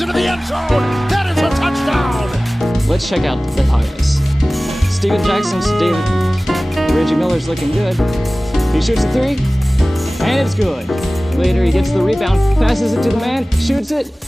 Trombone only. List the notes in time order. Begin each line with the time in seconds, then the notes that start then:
0.69 B2
1.35 D#3
1.47 C#3
1.91 B2
5.23 G#3
5.44 F3
5.51 F#3
5.64 G#3
5.90 F#3
6.48 F3
6.75 D#3
11.31 C4
11.47 A#3
11.72 C#4
11.88 D4
12.13 F4
12.30 G4
12.56 D#4
12.73 D4
12.97 C4
13.13 A#3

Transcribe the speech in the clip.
into the end zone. That is a touchdown. Let's check out the highlights. Steven Jackson's David Reggie Miller's looking good. He shoots a three, and it's good. Later, he gets the rebound, passes it to the man, shoots it,